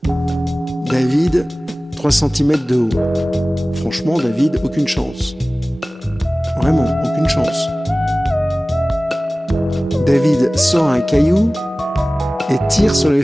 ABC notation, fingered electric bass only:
X:1
M:4/4
L:1/16
Q:"Swing 16ths" 1/4=73
K:E
V:1 name="Fingered electric bass" clef=bass
E,,,3 z6 z G,,,2 z2 F,,,2 | F,,,3 z6 z B,,,2 z G,,, E,,,2 | E,,,2 z F,,, z2 G,,,2 F,,,2 E,,, z3 F,,,2 | F,,, z2 F,, z2 E,,2 z2 C,,2 z G,,, E,,,2 |]